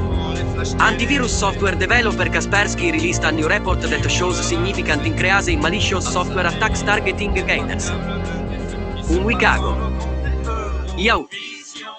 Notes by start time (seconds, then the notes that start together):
Already playing: F1 F2 G#3 C4 G4 G#4 C5 F5
0.11 F2 F3 G3 G4 G#4, taiko
0.25 F3 G#3 C4 G#4 C5
0.41 F2 G3 G4 G#4, taiko low-mid
0.55 F2 G#3 G#4 C5
0.70 F2 F3 G3 G4 G#4
0.85 F3 G#3 C4 G#4 C5
1.00 F2 G3 G#3 G4 G#4
1.15 F3 G#3 C4 G#4 C5, taiko low-mid
1.30 F2 F3 G3 G4 G#4, taiko
1.45 F3 G#3 C4 G#4 C5, taiko low-mid
1.60 F2 G3 G#3 G4 G#4
1.75 F2 G#3 G#4 C5
1.89 A#1 A#2 F3 A#3 D4 F4 F5, taiko
2.04 A#3 D4 F4 D5
2.19 A#2 D4 F4 F5, taiko low-mid
2.34 A#2 A#3 D4 D5
2.49 A#2 A#3 D4 F4 F5
2.64 A#3 D4 F4 D5
2.79 A#2 D4 F4 F5
2.95 A#3 D4 F4 D5, taiko low-mid
3.09 A#2 A#3 D4 F4 F5, taiko
3.24 A#3 D4 F4 D5, taiko low-mid
3.39 A#2 D4 F4 F5
3.54 A#2 A#3 D4 D5
3.69 A#2 A#3 D4 F4 F5, taiko
3.83 A#3 D4 F4 D5
3.99 A#2 D4 F4 F5, taiko low-mid
4.14 A#2 A#3 D4 D5
4.29 A#2 A#3 D4 F4 F5
4.44 A#3 D4 F4 D5
4.59 A#2 D4 F4 F5
4.73 A#3 D4 F4 D5, taiko low-mid
4.89 A#2 A#3 D4 F4 F5, taiko
5.04 A#3 D4 F4 D5, taiko low-mid
5.18 A#2 D4 F4 F5, taiko mid
5.33 A#2 A#3 D4 D5, taiko low
5.48 F1 F2 F3 G3 G#3 C4 G4 G#4 F5, taiko
5.63 F3 G#3 C4 G#4 C5
5.78 F2 G3 G4 G#4, taiko low-mid
5.93 F2 G#3 G#4 C5
6.08 F2 F3 G3 G#3 G4 G#4
6.23 F3 G#3 C4 G#4 C5
6.38 F2 G3 G#3 G4 G#4
6.53 F3 G#3 C4 G#4 C5, taiko low-mid
6.68 F2 F3 G3 G4 G#4, taiko
6.82 F3 G#3 C4 G#4 C5, taiko low-mid
6.98 F2 G3 G#3 G4 G#4
7.13 F2 G#3 G#4 C5
7.27 F2 F3 G3 G4 G#4, taiko
7.42 F3 G#3 C4 G#4 C5
7.57 F2 G3 G4 G#4
7.71 F2 G#3 G#4 C5
7.86 F2 F3 G3 G#3 G4 G#4
8.01 F3 G#3 C4 G#4 C5
8.16 F2 G3 G#3 G4 G#4
8.31 F3 G#3 C4 G#4 C5
8.46 F2 F3 G3 G4 G#4, taiko
8.60 F3 G#3 C4 G#4 C5
8.75 F2 G3 G#3 G4 G#4
8.90 F2 G#3 G#4 C5
9.05 C2 C3 D#3 G3 C4 G4 C5 D#5, taiko
9.20 C3 G3 D#4 D#5
9.35 C2 D#3 G4 C5
9.50 C2 D#3 G3 D#4 D#5
9.66 C2 C3 D#3 G3 D#4 G4 C5
9.81 C3 G3 D#4 D#5
9.96 C2 D#3 G4 C5
10.10 C3 G3 D#4 D#5
10.25 C2 C3 D#3 G4 C5, taiko
10.40 C3 G3 D#4 D#5
10.55 C2 D#3 G3 D#4 G4 C5
10.70 C2 D#3 G3 D#4 D#5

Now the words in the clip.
Antivirus software developer Kaspersky released a new report that shows significant increase in malicious software attacks targeting gamers. Un week ago. Yahoo!